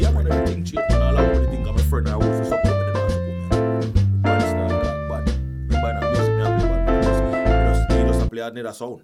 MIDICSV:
0, 0, Header, 1, 5, 480
1, 0, Start_track
1, 0, Key_signature, -1, "minor"
1, 0, Tempo, 437637
1, 494, Time_signature, 4, 2, 24, 8
1, 9090, End_track
2, 0, Start_track
2, 0, Title_t, "Upright piano"
2, 0, Program_c, 0, 0
2, 328, Note_on_c, 0, 60, 59
2, 333, Note_on_c, 0, 64, 55
2, 337, Note_on_c, 0, 65, 55
2, 339, Note_on_c, 0, 69, 65
2, 476, Note_off_c, 0, 60, 0
2, 479, Note_off_c, 0, 64, 0
2, 481, Note_off_c, 0, 65, 0
2, 482, Note_off_c, 0, 69, 0
2, 839, Note_on_c, 0, 76, 91
2, 984, Note_off_c, 0, 76, 0
2, 1016, Note_on_c, 0, 74, 78
2, 1288, Note_on_c, 0, 60, 79
2, 1290, Note_on_c, 0, 65, 67
2, 1292, Note_on_c, 0, 64, 66
2, 1298, Note_on_c, 0, 69, 82
2, 1304, Note_off_c, 0, 74, 0
2, 1312, Note_on_c, 0, 72, 82
2, 1437, Note_off_c, 0, 60, 0
2, 1438, Note_off_c, 0, 65, 0
2, 1439, Note_off_c, 0, 64, 0
2, 1442, Note_off_c, 0, 69, 0
2, 1901, Note_off_c, 0, 72, 0
2, 2416, Note_on_c, 0, 60, 55
2, 2418, Note_on_c, 0, 64, 45
2, 2425, Note_on_c, 0, 65, 46
2, 2426, Note_on_c, 0, 69, 57
2, 2702, Note_off_c, 0, 60, 0
2, 2702, Note_off_c, 0, 64, 0
2, 2706, Note_off_c, 0, 65, 0
2, 2706, Note_off_c, 0, 69, 0
2, 2758, Note_on_c, 0, 76, 99
2, 2904, Note_off_c, 0, 76, 0
2, 2942, Note_on_c, 0, 74, 84
2, 3228, Note_off_c, 0, 74, 0
2, 3236, Note_on_c, 0, 72, 76
2, 3823, Note_off_c, 0, 72, 0
2, 3845, Note_on_c, 0, 60, 56
2, 3850, Note_on_c, 0, 64, 54
2, 3854, Note_on_c, 0, 65, 52
2, 3862, Note_on_c, 0, 69, 69
2, 4136, Note_off_c, 0, 60, 0
2, 4139, Note_off_c, 0, 64, 0
2, 4141, Note_off_c, 0, 65, 0
2, 4145, Note_off_c, 0, 69, 0
2, 4653, Note_on_c, 0, 58, 61
2, 4655, Note_on_c, 0, 62, 52
2, 4657, Note_on_c, 0, 65, 55
2, 4665, Note_on_c, 0, 69, 67
2, 4676, Note_on_c, 0, 77, 101
2, 4823, Note_off_c, 0, 77, 0
2, 4857, Note_on_c, 0, 76, 78
2, 5145, Note_off_c, 0, 76, 0
2, 5159, Note_on_c, 0, 74, 78
2, 5263, Note_off_c, 0, 58, 0
2, 5264, Note_off_c, 0, 62, 0
2, 5265, Note_off_c, 0, 65, 0
2, 5269, Note_off_c, 0, 69, 0
2, 5745, Note_off_c, 0, 74, 0
2, 6297, Note_on_c, 0, 77, 72
2, 6585, Note_off_c, 0, 77, 0
2, 6602, Note_on_c, 0, 74, 88
2, 6745, Note_off_c, 0, 74, 0
2, 6789, Note_on_c, 0, 69, 82
2, 7071, Note_off_c, 0, 69, 0
2, 7080, Note_on_c, 0, 65, 80
2, 7224, Note_off_c, 0, 65, 0
2, 7271, Note_on_c, 0, 64, 67
2, 7522, Note_off_c, 0, 64, 0
2, 7537, Note_on_c, 0, 60, 72
2, 7539, Note_on_c, 0, 64, 69
2, 7544, Note_on_c, 0, 65, 59
2, 7549, Note_on_c, 0, 69, 83
2, 7745, Note_on_c, 0, 72, 88
2, 8028, Note_off_c, 0, 72, 0
2, 8039, Note_on_c, 0, 76, 98
2, 8144, Note_off_c, 0, 60, 0
2, 8145, Note_off_c, 0, 64, 0
2, 8148, Note_off_c, 0, 65, 0
2, 8150, Note_off_c, 0, 69, 0
2, 8170, Note_on_c, 0, 60, 54
2, 8175, Note_on_c, 0, 64, 53
2, 8178, Note_on_c, 0, 65, 52
2, 8181, Note_on_c, 0, 69, 65
2, 8183, Note_off_c, 0, 76, 0
2, 8229, Note_on_c, 0, 77, 88
2, 8457, Note_off_c, 0, 60, 0
2, 8460, Note_off_c, 0, 64, 0
2, 8461, Note_off_c, 0, 65, 0
2, 8463, Note_off_c, 0, 69, 0
2, 8650, Note_off_c, 0, 77, 0
2, 8659, Note_on_c, 0, 60, 64
2, 8661, Note_on_c, 0, 64, 56
2, 8664, Note_on_c, 0, 65, 57
2, 8666, Note_on_c, 0, 69, 72
2, 8942, Note_off_c, 0, 60, 0
2, 8943, Note_off_c, 0, 64, 0
2, 8944, Note_off_c, 0, 65, 0
2, 8945, Note_off_c, 0, 69, 0
2, 9090, End_track
3, 0, Start_track
3, 0, Title_t, "Upright bass"
3, 0, Program_c, 1, 32
3, 8, Note_on_c, 1, 38, 82
3, 477, Note_off_c, 1, 38, 0
3, 491, Note_on_c, 1, 41, 81
3, 788, Note_off_c, 1, 41, 0
3, 972, Note_on_c, 1, 34, 86
3, 1439, Note_off_c, 1, 34, 0
3, 1453, Note_on_c, 1, 36, 80
3, 1611, Note_off_c, 1, 36, 0
3, 1611, Note_on_c, 1, 33, 54
3, 1767, Note_off_c, 1, 33, 0
3, 1773, Note_on_c, 1, 29, 64
3, 1923, Note_off_c, 1, 29, 0
3, 1930, Note_on_c, 1, 38, 84
3, 2399, Note_off_c, 1, 38, 0
3, 2419, Note_on_c, 1, 45, 84
3, 2713, Note_off_c, 1, 45, 0
3, 2890, Note_on_c, 1, 43, 85
3, 3359, Note_off_c, 1, 43, 0
3, 3372, Note_on_c, 1, 41, 78
3, 3840, Note_off_c, 1, 41, 0
3, 3854, Note_on_c, 1, 45, 79
3, 4321, Note_off_c, 1, 45, 0
3, 4333, Note_on_c, 1, 43, 82
3, 4800, Note_off_c, 1, 43, 0
3, 4815, Note_on_c, 1, 41, 85
3, 5281, Note_off_c, 1, 41, 0
3, 5292, Note_on_c, 1, 38, 84
3, 5760, Note_off_c, 1, 38, 0
3, 5767, Note_on_c, 1, 36, 83
3, 6237, Note_off_c, 1, 36, 0
3, 6252, Note_on_c, 1, 38, 84
3, 6719, Note_off_c, 1, 38, 0
3, 6730, Note_on_c, 1, 33, 89
3, 7198, Note_off_c, 1, 33, 0
3, 7211, Note_on_c, 1, 29, 89
3, 7678, Note_off_c, 1, 29, 0
3, 7687, Note_on_c, 1, 31, 81
3, 7986, Note_off_c, 1, 31, 0
3, 8175, Note_on_c, 1, 33, 88
3, 8640, Note_off_c, 1, 33, 0
3, 8647, Note_on_c, 1, 34, 87
3, 9090, Note_off_c, 1, 34, 0
3, 9090, End_track
4, 0, Start_track
4, 0, Title_t, "Muted upright bass strokes"
4, 809, Note_on_c, 9, 29, 40
4, 919, Note_off_c, 9, 29, 0
4, 2730, Note_on_c, 9, 29, 39
4, 2840, Note_off_c, 9, 29, 0
4, 8014, Note_on_c, 9, 29, 42
4, 8123, Note_off_c, 9, 29, 0
4, 9090, End_track
5, 0, Start_track
5, 0, Title_t, "Drums"
5, 21, Note_on_c, 9, 44, 50
5, 22, Note_on_c, 9, 38, 63
5, 131, Note_off_c, 9, 44, 0
5, 132, Note_off_c, 9, 38, 0
5, 336, Note_on_c, 9, 38, 40
5, 446, Note_off_c, 9, 38, 0
5, 499, Note_on_c, 9, 25, 49
5, 499, Note_on_c, 9, 38, 41
5, 608, Note_off_c, 9, 38, 0
5, 981, Note_on_c, 9, 44, 53
5, 982, Note_on_c, 9, 38, 67
5, 1090, Note_off_c, 9, 44, 0
5, 1091, Note_off_c, 9, 38, 0
5, 1460, Note_off_c, 9, 25, 0
5, 1460, Note_on_c, 9, 25, 40
5, 1460, Note_on_c, 9, 38, 37
5, 1570, Note_off_c, 9, 38, 0
5, 1940, Note_on_c, 9, 44, 59
5, 1942, Note_on_c, 9, 38, 59
5, 2050, Note_off_c, 9, 44, 0
5, 2051, Note_off_c, 9, 38, 0
5, 2253, Note_on_c, 9, 38, 40
5, 2363, Note_off_c, 9, 38, 0
5, 2419, Note_off_c, 9, 25, 0
5, 2419, Note_on_c, 9, 25, 46
5, 2419, Note_on_c, 9, 38, 41
5, 2528, Note_off_c, 9, 38, 0
5, 2898, Note_on_c, 9, 44, 58
5, 2899, Note_on_c, 9, 38, 66
5, 3007, Note_off_c, 9, 44, 0
5, 3008, Note_off_c, 9, 38, 0
5, 3220, Note_on_c, 9, 38, 38
5, 3330, Note_off_c, 9, 38, 0
5, 3382, Note_off_c, 9, 25, 0
5, 3382, Note_on_c, 9, 25, 45
5, 3382, Note_on_c, 9, 38, 42
5, 3491, Note_off_c, 9, 38, 0
5, 3856, Note_on_c, 9, 44, 52
5, 3857, Note_on_c, 9, 38, 65
5, 3965, Note_off_c, 9, 44, 0
5, 3966, Note_off_c, 9, 38, 0
5, 4175, Note_on_c, 9, 38, 36
5, 4284, Note_off_c, 9, 38, 0
5, 4335, Note_off_c, 9, 25, 0
5, 4335, Note_on_c, 9, 25, 42
5, 4335, Note_on_c, 9, 38, 44
5, 4445, Note_off_c, 9, 38, 0
5, 4816, Note_on_c, 9, 44, 62
5, 4817, Note_on_c, 9, 38, 62
5, 4926, Note_off_c, 9, 44, 0
5, 4927, Note_off_c, 9, 38, 0
5, 5133, Note_on_c, 9, 38, 41
5, 5242, Note_off_c, 9, 38, 0
5, 5297, Note_off_c, 9, 25, 0
5, 5297, Note_on_c, 9, 25, 43
5, 5297, Note_on_c, 9, 38, 41
5, 5407, Note_off_c, 9, 38, 0
5, 5774, Note_on_c, 9, 44, 62
5, 5775, Note_on_c, 9, 38, 64
5, 5884, Note_off_c, 9, 44, 0
5, 5885, Note_off_c, 9, 38, 0
5, 6259, Note_off_c, 9, 25, 0
5, 6259, Note_on_c, 9, 25, 45
5, 6259, Note_on_c, 9, 38, 42
5, 6369, Note_off_c, 9, 38, 0
5, 6733, Note_on_c, 9, 44, 58
5, 6734, Note_on_c, 9, 38, 65
5, 6843, Note_off_c, 9, 44, 0
5, 6844, Note_off_c, 9, 38, 0
5, 7057, Note_on_c, 9, 38, 38
5, 7166, Note_off_c, 9, 38, 0
5, 7221, Note_off_c, 9, 25, 0
5, 7221, Note_on_c, 9, 25, 45
5, 7221, Note_on_c, 9, 38, 37
5, 7331, Note_off_c, 9, 38, 0
5, 7698, Note_on_c, 9, 44, 58
5, 7699, Note_on_c, 9, 38, 68
5, 7807, Note_off_c, 9, 44, 0
5, 7808, Note_off_c, 9, 38, 0
5, 8181, Note_off_c, 9, 25, 0
5, 8181, Note_on_c, 9, 25, 44
5, 8181, Note_on_c, 9, 38, 45
5, 8291, Note_off_c, 9, 38, 0
5, 8659, Note_on_c, 9, 44, 57
5, 8660, Note_on_c, 9, 38, 70
5, 8769, Note_off_c, 9, 44, 0
5, 8770, Note_off_c, 9, 38, 0
5, 8976, Note_on_c, 9, 38, 41
5, 9086, Note_off_c, 9, 38, 0
5, 9090, Note_off_c, 9, 25, 0
5, 9090, End_track
0, 0, End_of_file